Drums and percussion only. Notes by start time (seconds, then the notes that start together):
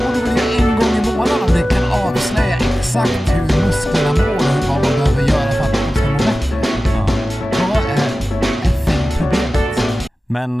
0.14 closed hi-hat
0.25 closed hi-hat
0.36 snare, closed hi-hat
0.58 kick, closed hi-hat
0.80 snare, closed hi-hat
1.04 closed hi-hat
1.25 snare, closed hi-hat
1.48 kick, closed hi-hat
1.70 kick, snare, closed hi-hat
1.94 closed hi-hat
2.16 snare, closed hi-hat
2.37 kick, closed hi-hat
2.59 snare, closed hi-hat
2.71 closed hi-hat
2.83 closed hi-hat
3.05 snare, closed hi-hat
3.26 kick, closed hi-hat
3.49 kick, snare, closed hi-hat
3.72 closed hi-hat
3.83 closed hi-hat
3.94 snare, closed hi-hat
4.15 kick, closed hi-hat
4.39 snare, closed hi-hat
4.50 closed hi-hat
4.61 snare, closed hi-hat
4.83 snare, closed hi-hat
5.05 kick, closed hi-hat
5.28 kick, snare, closed hi-hat
5.51 closed hi-hat
5.63 closed hi-hat
5.74 snare, closed hi-hat
5.95 kick, closed hi-hat
6.19 snare, closed hi-hat
6.30 closed hi-hat
6.41 closed hi-hat
6.63 snare, closed hi-hat
6.85 kick, closed hi-hat
7.08 kick, snare, closed hi-hat
7.30 closed hi-hat
7.52 snare, closed hi-hat
7.74 kick, closed hi-hat
7.96 snare, closed hi-hat
8.08 closed hi-hat
8.21 closed hi-hat
8.42 snare, closed hi-hat
8.65 kick, closed hi-hat
8.87 kick, snare, closed hi-hat
9.10 closed hi-hat
9.33 snare, closed hi-hat
9.54 kick, closed hi-hat
9.77 snare, closed hi-hat
9.89 closed hi-hat
10.00 closed hi-hat